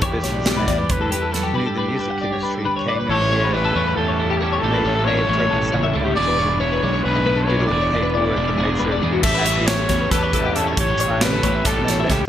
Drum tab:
CC |-------|-------|-------|-------|
HH |xxxxxxx|-------|-------|-------|
SD |-ooo--o|-------|-------|-------|
BD |o--oo--|-------|-------|-------|

CC |-------|-------|x------|-------|
HH |-------|-------|-xxxxxx|xxxxxxx|
SD |-------|-------|--ooo--|--o-ooo|
BD |-------|-------|o--ooo-|o--oo-o|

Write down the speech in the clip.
a businessman who knew the music industry, came in here, may may have taken some advantage and and did all the paperwork and made sure everyone was happy uh, at the time, and then left